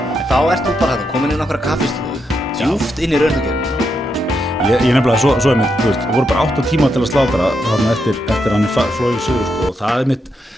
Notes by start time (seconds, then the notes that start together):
Already playing: G2 F3 G3 B3 D4 F4
0.00 F5
0.11 B1 F#5, closed hi-hat
0.15 G5, muted clean electric guitar stroke
0.31 G1 G2 F3 B3 D4 D#5, kick, closed hi-hat
0.48 F5
0.63 G1 B3 F4 G4 D5, muted clean electric guitar stroke, snare, closed hi-hat
0.80 B1, muted clean electric guitar stroke, kick, snare, closed hi-hat
1.14 B1 G2 F3 B3 D4, snare, closed hi-hat
1.30 G1, muted clean electric guitar stroke, kick, closed hi-hat
1.64 G1 G3 B3 D4 F4, muted clean electric guitar stroke, closed hi-hat
1.79 B1 G2 F3 B3 D4, snare, closed hi-hat
2.14 B1, muted clean electric guitar stroke, closed hi-hat
2.30 D2 G2 F3 B3 D4, kick, snare, closed hi-hat
2.64 D2, muted clean electric guitar stroke, snare, closed hi-hat
2.80 B1, muted clean electric guitar stroke, kick, snare, closed hi-hat
3.13 B1 G2 F3 B3 D4, snare, closed hi-hat
3.28 C2 G3 A#3 C4 E4 A#4, muted clean electric guitar stroke, kick, closed hi-hat
3.63 C2, muted clean electric guitar stroke, snare, closed hi-hat
3.79 E2 C3 G3 A#3 E4, snare, closed hi-hat
4.13 E2 F3 A3 C4 D#4, muted clean electric guitar stroke, closed hi-hat
4.28 F1 F3 C4 D#4 A4, kick, snare, closed hi-hat
4.60 F1 D#4 F4 F#5, muted clean electric guitar stroke, closed hi-hat
4.64 A4 G5, snare
4.79 A1 D#5, muted clean electric guitar stroke, kick, snare, closed hi-hat
4.97 F5
5.09 F#5
5.13 A1 F3 C4 D#4 A4 G5, snare, closed hi-hat
5.29 G1 F4 G4 B4 D#5, muted clean electric guitar stroke, kick, closed hi-hat
5.46 F5
5.59 G1 F#5, closed hi-hat
5.63 G5, muted clean electric guitar stroke
5.78 B1 G2 F3 B3 D4 D#5, snare, closed hi-hat
5.98 F5
6.09 B1 F#5, muted clean electric guitar stroke, closed hi-hat
6.14 G5
6.28 D2 G2 F3 B3 D4 D#5, kick, snare, closed hi-hat
6.48 F5
6.62 D2 B4, muted clean electric guitar stroke, snare, closed hi-hat
6.77 B1 F3 G3 B3 D4, muted clean electric guitar stroke, kick, snare, closed hi-hat
7.12 B1 G2 F3 B3 D4 B4, closed hi-hat
7.28 C2 C3 E3 G3 A#3 C4 C5, kick, closed hi-hat
7.62 C2 C3 G3 D5, closed hi-hat
7.78 E2 C3 E3 G3 A#3 C4, snare, closed hi-hat
8.12 E2 C3 G3, closed hi-hat
8.28 C2 C3 A3 A4 C5 E5, kick, closed hi-hat
8.61 C2 C3 A3, closed hi-hat
8.77 E2 C3 G3 C5, snare, closed hi-hat
9.11 E2 C3 G3 A4, closed hi-hat
9.27 F1 F2 C3 F3 A3 C4 D#4, kick, closed hi-hat
9.60 F1 F2 C3, kick, closed hi-hat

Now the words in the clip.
En þá ert þú bara þarna, komin inn á okkar kaffistöðu djúft inn í raunhagerinu Nákvæmlega, sko. Ég, ég nefnilega, svo, svo er mitt, þú veist, voru bara 8 tíma til að slátra þarna eftir, eftir hann er flóin suður, sko, og það er mitt,